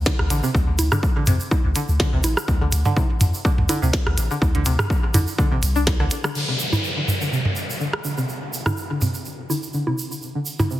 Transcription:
0.06 D3, kick, snare, closed hi-hat, high conga, shaker
0.19 D2, cross-stick
0.30 A1 D3, closed hi-hat, shaker
0.43 C3, shaker
0.55 D2, kick, shaker
0.68 D2
0.79 D2, closed hi-hat, high conga, shaker
0.92 D3, cross-stick, mid tom, shaker
1.03 kick, shaker
1.16 D3
1.26 F2 C3, closed hi-hat, mid tom, shaker
1.40 shaker
1.51 kick, high conga, shaker
1.65 D2
1.75 D3, closed hi-hat, shaker
1.88 D2, shaker
2.00 D3, kick, snare, closed hi-hat, shaker
2.13 D2 C3
2.24 A1, closed hi-hat, high conga, shaker
2.37 cross-stick, shaker
2.48 D2, kick, shaker
2.61 D2 D3
2.72 D2, closed hi-hat, shaker
2.85 D3, mid tom, shaker
2.97 C3, kick, high conga, shaker
3.21 F2, closed hi-hat, mid tom, shaker
3.34 shaker
3.45 D3, kick, shaker
3.58 D2, mid tom
3.69 D3, closed hi-hat, high conga, shaker
3.82 D2 C3, shaker
3.93 kick, snare, closed hi-hat, shaker
4.06 D2, cross-stick
4.18 A1, closed hi-hat, shaker
4.31 D3, shaker
4.42 D2, kick, high conga, shaker
4.55 D2 D3, closed hi-hat
4.65 D2 C3, closed hi-hat, shaker
4.79 cross-stick, mid tom, shaker
4.90 kick, shaker
5.14 F2 D3, closed hi-hat, mid tom, high conga, shaker
5.27 shaker
5.38 D3, kick, shaker
5.52 A1 C3
5.63 C2, closed hi-hat, shaker
5.76 D4, shaker
5.87 kick, cross-stick, snare, closed hi-hat, high conga, shaker
6.00 D2 D3, cross-stick
6.11 closed hi-hat, shaker
6.24 D3, cross-stick, shaker
6.35 D3, crash, downlifter, shaker
6.48 C3
6.60 shaker
6.73 mid tom, high conga, shaker
6.84 shaker
6.97 D3
7.08 mid tom, shaker
7.21 D3, shaker
7.32 C3, shaker
7.45 mid tom
7.56 shaker
7.70 shaker
7.80 D3, shaker
7.93 cross-stick
8.04 D3, shaker
8.18 C3, shaker
8.29 shaker
8.53 shaker
8.66 D3, cross-stick, mid tom, high conga, shaker
8.77 shaker
8.90 D3
9.01 C3, mid tom, shaker
9.14 shaker
9.25 shaker
9.50 D3, high conga, shaker
9.63 shaker
9.73 D3, shaker
9.87 C3, high conga
9.98 shaker
10.12 shaker
10.22 shaker
10.35 D3
10.46 shaker
10.59 D3, mid tom, high conga, shaker
10.70 C3, shaker

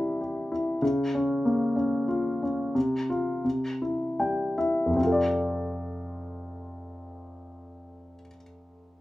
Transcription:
Already playing: C3 G3 E4
0.21 G4
0.52 E4
0.82 C#3
1.15 C#4
1.45 A#3
1.76 C#4
2.08 F4
2.43 C#4
2.75 C3
3.10 F4
3.45 C3
3.82 E4
4.20 G3 G5
4.58 E4 E5
4.86 F2
4.91 C3
4.96 C4
5.01 F4
5.07 A4
5.12 D5

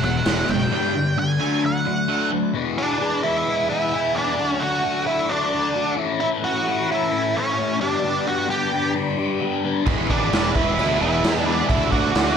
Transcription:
Already playing: G#3 F#4 E5
0.03 E1 E2 B2 E3 G#3 F#5, crash
0.25 E1 E2 B2 E3 G#3 B3, snare, crash
0.49 F#1 E2 B2 E3 G#3 G5, crash
0.71 G2 D3 G3 B3 G4 D5
0.95 G2 D3
1.18 G2 D3 G#5
1.39 D3 F#3 A3 D4 F#4 D5
1.64 D3 F#3 A3 F#5
1.86 D3 F#3 A3
2.08 D3 F#3 A3 D4
2.32 D3 F#3 A3
2.53 E2 B2 E3 G#3 B3 E4 G#4 B4
2.78 E2 B2 E3 G#3 B3 D4 G#4
3.00 E2 B2 E3 G#3 B3 G#4
3.23 E2 B2 E3 G#3 B3 E4 G#4
3.46 E2 B2 E3 G#3 B3 G#4
3.69 E2 B2 E3 G#3 B3 E4 G#4
3.93 E2 B2 E3 G#3 B3 G#4
4.15 E2 B2 E3 G#3 B3 D4 G#4
4.38 D3 F#3 A3 D4 F#4 A4
4.50 C#4
4.60 D3 A3 D4 F#4
4.84 D3 A3 D4 F#4
5.06 D3 A3 D4 E4 F#4
5.29 D3 A3 D4 F#4
5.52 D3 A3 D4 F#4
5.75 D3 A3 D4 F#4
5.97 A2 E3 A3 C#4 E4 A4
6.20 A2 E3 A3 C#4 E4
6.43 A2 E3 A3 C#4 E4 F#4
6.67 A2 E3 A3 C#4 E4
6.88 A2 E3 A3 C#4 E4
7.12 A2 E3 A3 C#4 E4
7.35 A2 E3 A3 C#4 E4
7.59 A2 E3 A3 C#4 E4
7.80 G2 D3 G3 B3 D4 G4 B4
8.02 G2 D3 G3 B3 D4 G4
8.25 G2 D3 G3 B3 D4 F#4 G4
8.48 G2 D3 G3 B3 D4 G4
8.72 G2 D3 G3 B3 D4 G4
8.94 G2 D3 G3 B3 D4 G4
9.16 G2 D3 G3 B3 D4 G4
9.39 G2 D3 G3 B3 D4 G4
9.64 G2 D3 G3 B3 D4 G4
9.86 E1 E2 B2 E3 G#3 B3 E4 G#4 B4, kick, crash
10.09 G#1 E2 B2 E3 G#3 B3 D4 E4 G#4 B4, kick
10.32 E1 E2 B2 E3 G#3 B3 E4 G#4, snare, crash
10.55 E1 E2 B2 E3 G#3 B3 E4 G#4 B4, kick
10.78 D2 E2 B2 E3 G#3 B3 E4 G#4, crash
11.00 E1 E2 B2 E3 G#3 B3 E4 G#4 B4
11.23 E2 B2 E3 G#3 B3 E4 G#4, snare, crash
11.45 E2 B2 E3 G#3 B3 D4 E4 G#4 B4
11.68 D2 D3 F#3 A3 D4 E4 F#4 A4, kick, crash
11.91 D2 D3 A3 D4 F#4 D5, kick
12.14 D2 D3 A3 D4 F#4, snare, crash

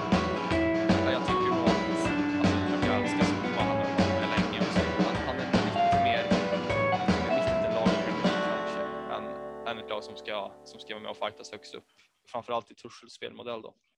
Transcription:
Already playing: E2 E4
0.12 E2 E3 G3 C#4 E4 F#4, kick, snare, hi-hat pedal
0.35 C#4 E4 G4, snare
0.43 snare
0.50 E2 A2 E4, kick, snare
0.73 muted upright bass stroke, snare
0.89 F#2 E3 G3 C#4 E4, kick, snare, hi-hat pedal
1.12 C#4 E4, snare
1.20 snare
1.28 E2 A2 F#4, kick, snare
1.39 snare
1.51 F#2 E4, snare
1.67 C#2 E3 G3 C#4 E4, kick, snare, hi-hat pedal
1.89 muted upright bass stroke, snare
1.97 snare
2.05 D2 D3 D4, kick, snare
2.17 snare
2.28 F#2, snare
2.44 F#2 D3 A3 C4 F#4, kick, snare, hi-hat pedal
2.66 C4 F#4, snare
2.74 snare
2.82 G1 G3 B3, kick, snare
3.04 D4, snare
3.20 G1 G3 B3 D4 F4, kick, snare, hi-hat pedal
3.43 B3 F4, muted upright bass stroke, snare
3.52 snare
3.59 A1 A2 C#4, kick, snare
3.83 muted upright bass stroke, snare
3.98 F#2 E3 G3 C#4 E4, kick, snare, hi-hat pedal
4.21 C#4 E4, snare
4.29 snare
4.37 E2 A2, kick, snare
4.60 F#2, snare
4.75 E2 E3 G3 C#4 E4, kick, snare, hi-hat pedal
4.99 muted upright bass stroke, snare
5.15 D2 D3, kick, snare
5.37 muted upright bass stroke, snare
5.53 A2 D3 A3 C4 F#4, kick, snare, hi-hat pedal
5.76 F5, snare
5.85 snare
5.92 G1 G3, kick, snare
6.14 D5, snare
6.30 F1 G3 B3 F4, kick, snare, hi-hat pedal
6.53 G#1 B3 F4 D5, snare
6.62 snare
6.70 A1 A2 C#5, kick, snare
6.92 F#5, muted upright bass stroke, snare
7.08 E2 E3 G3 C#4 E4, kick, snare, hi-hat pedal
7.30 C#4 E4 E5, snare
7.40 snare
7.47 C#2 E2, kick, snare
7.70 muted upright bass stroke, snare
7.86 G1 E3 G3 C#4 E4, kick, snare, hi-hat pedal
8.08 C#2 C#4 E4, snare
8.17 snare
8.24 D2 D3 A3 C4 F#4 D5, snare

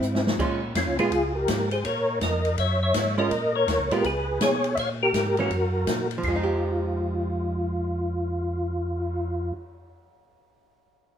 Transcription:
Already playing: C4 E4
0.01 G#2, hi-hat pedal
0.15 snare
0.27 snare
0.39 A#2 G#3 C#4 F4, kick, crash
0.75 F2 C#4 F4, kick, snare, hi-hat pedal, ride
0.87 C#2
0.99 A#2 G#3 B3 F4 G#4, ride
1.12 C#2, kick, ride
1.35 G4 A#4
1.48 G#2, kick, snare, hi-hat pedal, ride
1.71 G#4 C5, ride
1.85 A#2 A#4 C#5, kick, ride
2.21 F2 A#4 D#5, kick, snare, hi-hat pedal, ride
2.45 ride
2.58 F#2 C#5 E5, kick, ride
2.83 C#5 E5
2.94 G#2, kick, snare, hi-hat pedal, ride
3.18 G#3 C#4 F4 A#4 D#5
3.31 A#2, kick, ride
3.55 A#4 C#5
3.68 D#2, kick, snare, hi-hat pedal, ride
3.79 C#2
3.91 A#2 G#3 B3 F4 G4 A#4, ride
4.04 C#2 G#4 B4, kick, ride
4.41 B2 G#4 C#5, kick, snare, hi-hat pedal, ride
4.64 ride
4.75 A#2 E5, kick, ride
4.79 C#5 F5
5.03 G4 A#4
5.14 G#2, kick, snare, hi-hat pedal, ride
5.37 E3 A#3 C#4 F#4 A#4, ride
5.51 F#2, kick, ride
5.87 A#2, kick, snare, hi-hat pedal, ride
6.11 ride
6.18 F3
6.23 F2 F4, kick, crash
6.28 G#3
6.36 D#4
6.43 G4, cymbal swell

